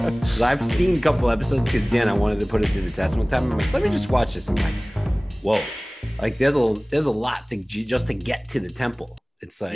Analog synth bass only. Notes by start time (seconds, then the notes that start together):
Already playing: A#2
0.22 A#1
0.61 A#2
1.09 A#1
1.19 A#2
1.43 A#1
1.57 A#1
1.92 A#2
2.16 D#2
2.54 D#1
3.03 D#2
3.13 D#1
3.37 D#2
3.51 D#2
3.85 G#2
4.09 G#1
4.48 G#2
4.96 G#1
5.06 F#1
6.03 A#1
7.96 A#1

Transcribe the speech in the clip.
i've seen a couple episodes because dan i wanted to put it to the test one time i'm like let me just watch this i'm like whoa like there's a there's a lot to just to get to the temple it's like